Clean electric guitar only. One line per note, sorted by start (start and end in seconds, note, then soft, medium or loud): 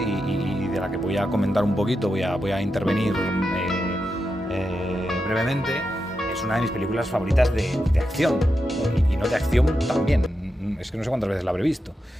0.00 0.32 B4 medium
2.87 3.14 C#5 medium
3.15 3.42 A#4 medium
3.42 3.68 B4 medium
3.70 4.77 E5 medium
5.09 5.37 C#5 loud
5.36 5.44 A#4 medium
5.63 6.21 A#4 medium
6.19 6.98 C#5 medium